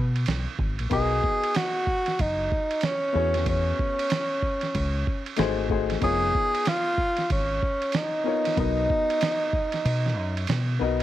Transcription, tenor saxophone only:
Already playing: B3
0.93 G#4
1.57 F#4
2.21 D#4
2.85 C#4
3.49 C#4
6.04 G#4
6.68 F4
7.32 C#4
7.96 D#4
8.60 D#4

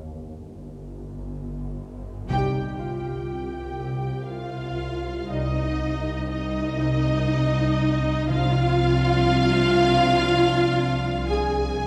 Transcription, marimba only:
2.30 C3
2.81 C3
3.30 C4
3.80 C3
4.80 C4
5.29 C3
5.79 C3
6.29 C4
6.78 C3
7.30 C3
7.80 C4
8.29 C3
8.79 C3
9.30 C4
9.80 C3
10.30 C3
10.81 C4
11.30 C3
11.80 C3

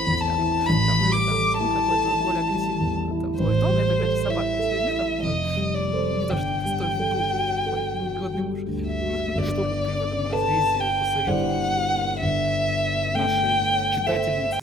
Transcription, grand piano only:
Already playing: A1 C4 E4 A4
0.07 E2
0.38 E4
0.69 A1
1.00 G3
1.31 A4
1.60 E4
1.91 A4
2.20 E4
2.50 G3
2.81 E2
3.10 E4
3.39 A1
3.69 G3
3.99 A4
4.29 E4
4.59 A4
4.90 E4
5.23 F1
5.57 G3
5.93 A4 C5
6.30 G1
6.65 G3
6.99 A4
7.32 F#4
7.66 A4
8.00 F#4
8.34 G3
8.67 D2
9.02 F#4
9.35 G1
10.32 A4 B4
11.27 G1 G3 E4 C5 D5
12.22 G1
13.15 A3
14.07 A4 C5

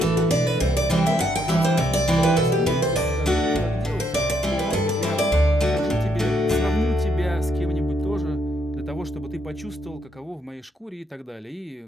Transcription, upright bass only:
0.01 A1
0.30 B1
0.61 C2
1.19 G1
1.78 C2
2.37 B1
2.66 C2
2.96 D2
3.55 A1
4.14 C2
4.73 G2
5.31 D2
5.91 A1
6.50 D2

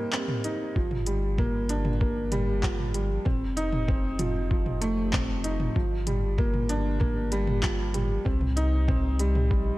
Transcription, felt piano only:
Already playing: G3 A#3 C4 D#4
0.13 C4
0.44 D#4
0.76 F3
1.07 G3
1.38 A#3
1.70 D4
2.01 A#3
2.32 G3
2.63 F3
2.94 G3
3.25 C4
3.57 D#4
3.88 C4
4.19 F3
4.51 F3
4.81 A3
5.13 C4
5.44 D#4
5.76 F3
6.07 G3
6.38 A#3
6.69 D4
7.00 A#3
7.32 G3
7.63 F3
7.94 G3
8.25 C4
8.56 D#4
8.88 C4
9.20 G3
9.50 G3

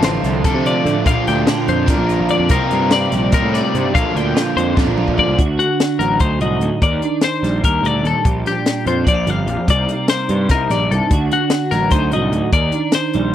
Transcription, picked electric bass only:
Already playing: A1
0.23 C2
0.54 C3
0.85 D3
1.06 A#1
1.28 D2
1.68 F2
1.99 A#1
2.19 A#1
2.40 F2
2.50 C2
2.71 G2
3.13 A#1
3.43 A2
3.75 C3
3.95 A#1
4.15 D2
4.56 F2
4.88 A#1
5.08 A#1
5.28 C2
5.39 D2
6.00 A1
6.20 D2
6.40 C2
6.60 D2
6.82 D#2
7.43 A#1
7.64 D#2
7.83 D2
8.03 D#2
8.25 A#1
8.86 F2
9.07 A#1
9.27 G1
9.47 A#1
9.68 C2
10.29 G2
10.50 C2
10.70 A#1
10.91 C2
11.11 D2
11.72 A1
11.91 D2
12.12 C2
12.32 D2
12.52 D#2
13.15 A#1

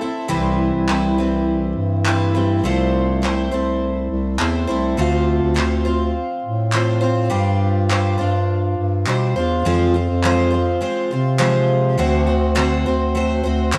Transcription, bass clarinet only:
0.30 C2
0.73 C2
1.76 G2
2.63 C2
3.52 C2
4.10 C2
4.39 E2
4.69 C2
4.98 D2
5.42 D2
6.44 A2
7.32 G2
8.19 G2
8.77 G2
9.07 B2
9.36 E2
9.65 F2
10.09 F2
11.12 C3
11.98 D2
12.86 D2
13.44 D2
13.74 F#2

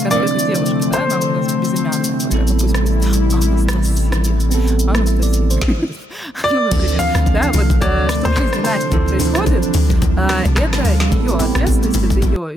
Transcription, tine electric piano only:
0.09 F3 C4 D4 E4
0.14 C5
2.29 G3 B3 C4 E4
2.34 A4
4.49 G3 B3 C4
4.53 E4 A4
5.07 E5
5.23 D5
5.50 C5
6.71 F3 C4 D4 E4 A4
6.98 E3 F3 C4 D4 A4
8.91 F3 C4 D4 E4 A4
9.18 E3 C4 D4 E4 C5
9.25 F3
10.57 A5
10.85 F5
11.11 G3 B3 C4 E4 A4
11.38 G3 B3 C4 E4 G4

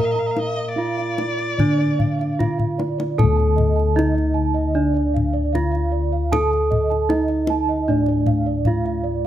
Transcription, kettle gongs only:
Already playing: A#2 A#4
0.76 D#4
1.58 D3
2.40 D#4
3.19 A4
3.24 D2
3.97 D#4
5.54 D#4
6.32 A4
7.11 D#4
7.89 A2
8.67 D#4

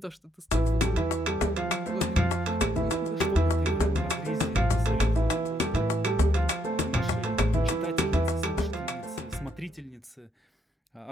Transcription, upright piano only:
0.52 E3 E4 E5
0.82 G3 G4 A4
0.97 E3 E4 E5
1.27 G3 G4 A4
1.57 F3 F4 F5
1.86 A3 A4 C5
2.16 F3 F4 F5
2.46 A3 A4 C5
2.76 E3 E4 E5
2.91 E3 E4 E5
3.21 G3 G4 A4
3.36 E3 E4 E5
3.66 G3 G4 A4
3.96 F3 F4 F5
4.26 A3 A4 C5
4.56 F3 F4 F5
4.85 A3 A4 C5
5.16 E3 E4 E5
5.30 E3 E4 E5
5.60 G3 G4 A4
5.74 E3 E4 E5
6.05 G3 G4 A4
6.34 F3 F4 F5
6.64 A3 A4 C5
6.94 F3 F4 F5
7.24 A3 A4 C5
7.54 E3 E4 E5
7.69 E3 E4 E5
7.99 G3 G4 A4
8.13 E3 E4 E5
8.43 G3 G4 A4
8.73 F3 F4 F5
9.03 A3 A4 C5
9.32 F3 F4 F5
9.62 A3 A4 C5
9.92 F3 F4 F5

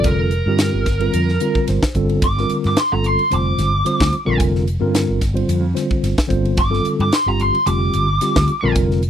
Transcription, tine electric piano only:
Already playing: D3 G3 C4 F4 A4
0.47 D3 G3 C4 F4 G4
1.00 D3 G3 C4 F4 A#4
1.41 D3 G3 C4 F4 A#4
1.69 C5
1.95 D3 G3 C4 F4 A4
2.39 D3 G3 C4 F4 A#4
2.92 D3 G3 C4 F4 A4
3.30 D3 G3 C4 F4 C5
3.85 D3 G3 C4 F4 C5
4.25 D3 G3 C4 F4 A#4
4.80 D3 G3 C4 F4 A#4
5.34 D3 G3 C4 F4 C5
5.74 D3 G3 C4 F4 C5
6.27 D3 G3 C4 F4 C5
6.70 D3 G3 C4 F4 A4
7.27 D3 G3 C4 F4 G4
7.66 D3 G3 C4 F4 G4
8.21 D3 G3 C4 F4 G4
8.62 D3 G3 C4 F4 A#4

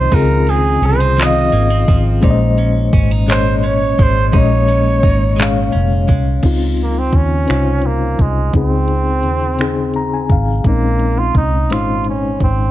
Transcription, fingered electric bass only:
0.13 C#2
0.82 C2
1.53 G#1
1.89 G#1
2.24 A#1
2.94 G#1
3.99 G#1
4.34 A#1
5.04 G#1
5.75 F1
6.09 C2
6.44 C#2
7.14 D#2
7.50 C2
8.19 C2
8.54 C#2
9.25 D#2
10.31 G#1
10.65 A#1
11.35 C2
11.71 G#1
12.41 G#1

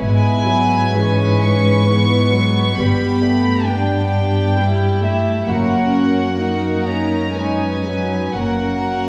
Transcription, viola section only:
0.01 G#3 B3
0.46 F#3
0.95 E3 G#3
1.90 E3 G#3
2.33 F#3
2.78 G3 B3
3.22 A3
3.67 B3
4.58 G3
5.03 A3
5.48 A#3 C#4
6.39 A#3 D#4
7.34 G#3
7.84 F#3
8.35 A#3 C#4

